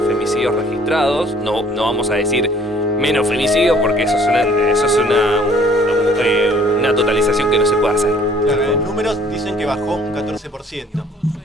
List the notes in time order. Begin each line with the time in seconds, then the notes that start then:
Already playing: G#2 F4 G#4
1.34 G#4
2.45 G#2
3.42 D#5
4.06 F5
4.43 G#4
5.50 A#4
6.15 A#4
6.51 G#4
6.97 G#4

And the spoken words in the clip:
femicidios registrados. No, no vamos a decir menos femicidio porque eso es una, eso es una, un- eh, una totalización que no se puede hacer. Claro, en números dicen que bajó un 14%.